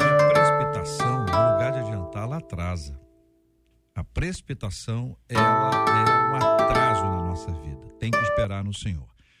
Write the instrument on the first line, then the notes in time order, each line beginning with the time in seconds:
guzheng
Already playing: D4
0.00 D3 D5
0.19 C5
0.35 A4
0.99 G4
1.27 G4
1.33 E4
5.35 A2 A4
5.72 G4
5.87 A4
6.06 A4
6.41 E4
6.59 G4
6.75 A4
8.13 D5